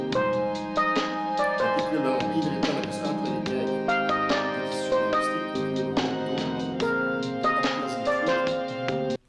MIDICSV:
0, 0, Header, 1, 7, 480
1, 0, Start_track
1, 0, Tempo, 834492
1, 74, Time_signature, 4, 2, 24, 8
1, 5268, End_track
2, 0, Start_track
2, 0, Title_t, "Steel pan"
2, 0, Program_c, 0, 114
2, 88, Note_on_c, 0, 72, 84
2, 417, Note_off_c, 0, 72, 0
2, 444, Note_on_c, 0, 75, 88
2, 800, Note_on_c, 0, 74, 81
2, 808, Note_off_c, 0, 75, 0
2, 920, Note_off_c, 0, 74, 0
2, 920, Note_on_c, 0, 72, 74
2, 1732, Note_off_c, 0, 72, 0
2, 2234, Note_on_c, 0, 77, 88
2, 2287, Note_off_c, 0, 77, 0
2, 2355, Note_on_c, 0, 75, 77
2, 2408, Note_off_c, 0, 75, 0
2, 2474, Note_on_c, 0, 74, 80
2, 2829, Note_on_c, 0, 72, 69
2, 2843, Note_off_c, 0, 74, 0
2, 2949, Note_on_c, 0, 75, 77
2, 2953, Note_off_c, 0, 72, 0
2, 3647, Note_off_c, 0, 75, 0
2, 3922, Note_on_c, 0, 70, 78
2, 4281, Note_on_c, 0, 75, 92
2, 4287, Note_off_c, 0, 70, 0
2, 4641, Note_on_c, 0, 74, 78
2, 4647, Note_off_c, 0, 75, 0
2, 4693, Note_off_c, 0, 74, 0
2, 4761, Note_on_c, 0, 72, 75
2, 5268, Note_off_c, 0, 72, 0
2, 5268, End_track
3, 0, Start_track
3, 0, Title_t, "Violin section"
3, 0, Program_c, 1, 48
3, 74, Note_on_c, 1, 63, 68
3, 75, Note_on_c, 1, 72, 70
3, 76, Note_on_c, 1, 80, 76
3, 1968, Note_off_c, 1, 63, 0
3, 1968, Note_off_c, 1, 72, 0
3, 1969, Note_off_c, 1, 80, 0
3, 1993, Note_on_c, 1, 72, 74
3, 1993, Note_on_c, 1, 79, 74
3, 1995, Note_on_c, 1, 63, 73
3, 3408, Note_off_c, 1, 79, 0
3, 3409, Note_off_c, 1, 72, 0
3, 3410, Note_off_c, 1, 63, 0
3, 3426, Note_on_c, 1, 78, 75
3, 3428, Note_on_c, 1, 63, 70
3, 3429, Note_on_c, 1, 72, 65
3, 3899, Note_off_c, 1, 78, 0
3, 3900, Note_off_c, 1, 63, 0
3, 3900, Note_off_c, 1, 72, 0
3, 3909, Note_on_c, 1, 60, 69
3, 3909, Note_on_c, 1, 77, 75
3, 3910, Note_on_c, 1, 72, 68
3, 5268, Note_off_c, 1, 60, 0
3, 5268, Note_off_c, 1, 72, 0
3, 5268, Note_off_c, 1, 77, 0
3, 5268, End_track
4, 0, Start_track
4, 0, Title_t, "Tine electric piano"
4, 0, Program_c, 2, 4
4, 0, Control_c, 2, 64, 127
4, 0, Note_on_c, 2, 51, 70
4, 0, Note_on_c, 2, 58, 64
4, 0, Note_on_c, 2, 60, 61
4, 0, Note_on_c, 2, 67, 75
4, 64, Note_on_c, 2, 53, 63
4, 68, Note_on_c, 2, 56, 60
4, 71, Note_on_c, 2, 63, 61
4, 74, Note_on_c, 2, 55, 72
4, 82, Control_c, 2, 64, 0
4, 84, Note_off_c, 2, 67, 0
4, 85, Note_off_c, 2, 51, 0
4, 86, Note_off_c, 2, 58, 0
4, 87, Note_off_c, 2, 60, 0
4, 167, Control_c, 2, 64, 127
4, 780, Note_off_c, 2, 53, 0
4, 782, Note_off_c, 2, 56, 0
4, 784, Note_off_c, 2, 63, 0
4, 785, Note_off_c, 2, 55, 0
4, 1267, Note_on_c, 2, 53, 65
4, 1268, Note_on_c, 2, 56, 59
4, 1272, Note_on_c, 2, 63, 58
4, 1275, Note_on_c, 2, 55, 70
4, 1625, Note_off_c, 2, 53, 0
4, 1625, Note_off_c, 2, 56, 0
4, 1628, Note_off_c, 2, 63, 0
4, 1629, Note_off_c, 2, 55, 0
4, 1747, Note_on_c, 2, 53, 67
4, 1751, Note_on_c, 2, 56, 63
4, 1755, Note_on_c, 2, 63, 64
4, 1758, Note_on_c, 2, 55, 79
4, 1927, Note_off_c, 2, 53, 0
4, 1929, Note_off_c, 2, 56, 0
4, 1931, Note_off_c, 2, 63, 0
4, 1932, Note_off_c, 2, 55, 0
4, 1986, Note_on_c, 2, 51, 77
4, 1989, Note_on_c, 2, 56, 71
4, 1992, Note_on_c, 2, 60, 72
4, 1996, Note_on_c, 2, 67, 87
4, 1999, Control_c, 2, 64, 0
4, 2092, Control_c, 2, 64, 127
4, 2701, Note_off_c, 2, 51, 0
4, 2702, Note_off_c, 2, 56, 0
4, 2704, Note_off_c, 2, 60, 0
4, 2706, Note_off_c, 2, 67, 0
4, 3184, Note_on_c, 2, 51, 64
4, 3186, Note_on_c, 2, 56, 56
4, 3188, Note_on_c, 2, 60, 60
4, 3192, Note_on_c, 2, 67, 70
4, 3420, Note_off_c, 2, 51, 0
4, 3425, Note_off_c, 2, 60, 0
4, 3427, Note_on_c, 2, 51, 67
4, 3429, Note_off_c, 2, 56, 0
4, 3429, Note_on_c, 2, 57, 59
4, 3431, Note_off_c, 2, 67, 0
4, 3432, Note_on_c, 2, 60, 60
4, 3435, Note_on_c, 2, 66, 69
4, 3438, Control_c, 2, 64, 0
4, 3528, Control_c, 2, 64, 127
4, 3621, Note_off_c, 2, 51, 0
4, 3622, Note_off_c, 2, 57, 0
4, 3623, Note_off_c, 2, 60, 0
4, 3625, Note_off_c, 2, 66, 0
4, 3666, Note_on_c, 2, 51, 68
4, 3669, Note_on_c, 2, 57, 63
4, 3672, Note_on_c, 2, 60, 64
4, 3674, Note_on_c, 2, 53, 70
4, 3846, Note_off_c, 2, 51, 0
4, 3848, Note_off_c, 2, 57, 0
4, 3850, Note_off_c, 2, 60, 0
4, 3851, Note_off_c, 2, 53, 0
4, 3906, Note_on_c, 2, 49, 54
4, 3906, Note_on_c, 2, 58, 61
4, 3908, Note_on_c, 2, 60, 60
4, 3913, Note_on_c, 2, 68, 69
4, 3919, Control_c, 2, 64, 0
4, 3940, Note_on_c, 2, 50, 66
4, 3946, Note_off_c, 2, 49, 0
4, 4010, Control_c, 2, 64, 127
4, 4622, Note_off_c, 2, 58, 0
4, 4623, Note_off_c, 2, 60, 0
4, 4625, Note_off_c, 2, 68, 0
4, 4639, Note_off_c, 2, 50, 0
4, 5104, Note_on_c, 2, 50, 63
4, 5107, Note_on_c, 2, 58, 58
4, 5111, Note_on_c, 2, 60, 61
4, 5113, Note_on_c, 2, 67, 72
4, 5268, Note_off_c, 2, 50, 0
4, 5268, Note_off_c, 2, 58, 0
4, 5268, Note_off_c, 2, 60, 0
4, 5268, Note_off_c, 2, 67, 0
4, 5268, End_track
5, 0, Start_track
5, 0, Title_t, "Fingered electric bass"
5, 0, Program_c, 3, 33
5, 72, Note_on_c, 3, 29, 96
5, 392, Note_off_c, 3, 29, 0
5, 1267, Note_on_c, 3, 32, 82
5, 1375, Note_off_c, 3, 32, 0
5, 1391, Note_on_c, 3, 41, 81
5, 1498, Note_off_c, 3, 41, 0
5, 1630, Note_on_c, 3, 32, 77
5, 1737, Note_off_c, 3, 32, 0
5, 1872, Note_on_c, 3, 39, 73
5, 1978, Note_off_c, 3, 39, 0
5, 1991, Note_on_c, 3, 32, 90
5, 2097, Note_off_c, 3, 32, 0
5, 2354, Note_on_c, 3, 44, 79
5, 3191, Note_on_c, 3, 32, 76
5, 3200, Note_off_c, 3, 44, 0
5, 3404, Note_off_c, 3, 32, 0
5, 3433, Note_on_c, 3, 33, 81
5, 3645, Note_off_c, 3, 33, 0
5, 3667, Note_on_c, 3, 29, 78
5, 3882, Note_off_c, 3, 29, 0
5, 3913, Note_on_c, 3, 34, 92
5, 4232, Note_off_c, 3, 34, 0
5, 5110, Note_on_c, 3, 38, 78
5, 5218, Note_off_c, 3, 38, 0
5, 5233, Note_on_c, 3, 46, 77
5, 5268, Note_off_c, 3, 46, 0
5, 5268, End_track
6, 0, Start_track
6, 0, Title_t, "Muted fingered electric bass strokes"
6, 434, Note_on_c, 9, 29, 41
6, 492, Note_off_c, 9, 29, 0
6, 1513, Note_on_c, 9, 29, 37
6, 1571, Note_off_c, 9, 29, 0
6, 2230, Note_on_c, 9, 29, 38
6, 2287, Note_off_c, 9, 29, 0
6, 4270, Note_on_c, 9, 29, 39
6, 4327, Note_off_c, 9, 29, 0
6, 5268, End_track
7, 0, Start_track
7, 0, Title_t, "Drums"
7, 71, Note_on_c, 9, 42, 87
7, 72, Note_on_c, 9, 36, 106
7, 128, Note_off_c, 9, 42, 0
7, 130, Note_off_c, 9, 36, 0
7, 190, Note_on_c, 9, 42, 32
7, 247, Note_off_c, 9, 42, 0
7, 317, Note_on_c, 9, 42, 59
7, 374, Note_off_c, 9, 42, 0
7, 436, Note_on_c, 9, 42, 48
7, 494, Note_off_c, 9, 42, 0
7, 550, Note_on_c, 9, 42, 76
7, 555, Note_on_c, 9, 38, 93
7, 608, Note_off_c, 9, 42, 0
7, 612, Note_off_c, 9, 38, 0
7, 791, Note_on_c, 9, 42, 62
7, 848, Note_off_c, 9, 42, 0
7, 910, Note_on_c, 9, 42, 45
7, 967, Note_off_c, 9, 42, 0
7, 1030, Note_on_c, 9, 36, 72
7, 1034, Note_on_c, 9, 42, 67
7, 1087, Note_off_c, 9, 36, 0
7, 1091, Note_off_c, 9, 42, 0
7, 1268, Note_on_c, 9, 36, 85
7, 1268, Note_on_c, 9, 42, 58
7, 1325, Note_off_c, 9, 36, 0
7, 1326, Note_off_c, 9, 42, 0
7, 1392, Note_on_c, 9, 42, 51
7, 1449, Note_off_c, 9, 42, 0
7, 1512, Note_on_c, 9, 42, 76
7, 1513, Note_on_c, 9, 38, 97
7, 1569, Note_off_c, 9, 42, 0
7, 1570, Note_off_c, 9, 38, 0
7, 1631, Note_on_c, 9, 36, 81
7, 1689, Note_off_c, 9, 36, 0
7, 1752, Note_on_c, 9, 42, 58
7, 1810, Note_off_c, 9, 42, 0
7, 1872, Note_on_c, 9, 42, 43
7, 1929, Note_off_c, 9, 42, 0
7, 1990, Note_on_c, 9, 42, 79
7, 1991, Note_on_c, 9, 36, 107
7, 2047, Note_off_c, 9, 42, 0
7, 2048, Note_off_c, 9, 36, 0
7, 2110, Note_on_c, 9, 42, 31
7, 2168, Note_off_c, 9, 42, 0
7, 2237, Note_on_c, 9, 42, 58
7, 2294, Note_off_c, 9, 42, 0
7, 2353, Note_on_c, 9, 36, 70
7, 2354, Note_on_c, 9, 42, 52
7, 2410, Note_off_c, 9, 36, 0
7, 2412, Note_off_c, 9, 42, 0
7, 2469, Note_on_c, 9, 42, 75
7, 2474, Note_on_c, 9, 38, 93
7, 2526, Note_off_c, 9, 42, 0
7, 2531, Note_off_c, 9, 38, 0
7, 2713, Note_on_c, 9, 42, 58
7, 2770, Note_off_c, 9, 42, 0
7, 2830, Note_on_c, 9, 42, 44
7, 2887, Note_off_c, 9, 42, 0
7, 2949, Note_on_c, 9, 36, 71
7, 2955, Note_on_c, 9, 42, 65
7, 3007, Note_off_c, 9, 36, 0
7, 3012, Note_off_c, 9, 42, 0
7, 3193, Note_on_c, 9, 42, 59
7, 3251, Note_off_c, 9, 42, 0
7, 3314, Note_on_c, 9, 42, 50
7, 3371, Note_off_c, 9, 42, 0
7, 3432, Note_on_c, 9, 42, 78
7, 3433, Note_on_c, 9, 38, 105
7, 3490, Note_off_c, 9, 42, 0
7, 3491, Note_off_c, 9, 38, 0
7, 3668, Note_on_c, 9, 36, 67
7, 3672, Note_on_c, 9, 42, 59
7, 3674, Note_on_c, 9, 38, 31
7, 3725, Note_off_c, 9, 36, 0
7, 3729, Note_off_c, 9, 42, 0
7, 3731, Note_off_c, 9, 38, 0
7, 3792, Note_on_c, 9, 42, 42
7, 3850, Note_off_c, 9, 42, 0
7, 3911, Note_on_c, 9, 36, 103
7, 3911, Note_on_c, 9, 42, 84
7, 3968, Note_off_c, 9, 42, 0
7, 3969, Note_off_c, 9, 36, 0
7, 4156, Note_on_c, 9, 42, 60
7, 4213, Note_off_c, 9, 42, 0
7, 4275, Note_on_c, 9, 42, 51
7, 4333, Note_off_c, 9, 42, 0
7, 4389, Note_on_c, 9, 42, 77
7, 4394, Note_on_c, 9, 38, 86
7, 4447, Note_off_c, 9, 42, 0
7, 4451, Note_off_c, 9, 38, 0
7, 4632, Note_on_c, 9, 42, 61
7, 4689, Note_off_c, 9, 42, 0
7, 4753, Note_on_c, 9, 42, 42
7, 4761, Note_on_c, 9, 38, 28
7, 4811, Note_off_c, 9, 42, 0
7, 4818, Note_off_c, 9, 38, 0
7, 4871, Note_on_c, 9, 36, 69
7, 4877, Note_on_c, 9, 42, 65
7, 4929, Note_off_c, 9, 36, 0
7, 4935, Note_off_c, 9, 42, 0
7, 4994, Note_on_c, 9, 42, 30
7, 5051, Note_off_c, 9, 42, 0
7, 5110, Note_on_c, 9, 36, 81
7, 5112, Note_on_c, 9, 42, 55
7, 5167, Note_off_c, 9, 36, 0
7, 5169, Note_off_c, 9, 42, 0
7, 5234, Note_on_c, 9, 42, 52
7, 5268, Note_off_c, 9, 42, 0
7, 5268, End_track
0, 0, End_of_file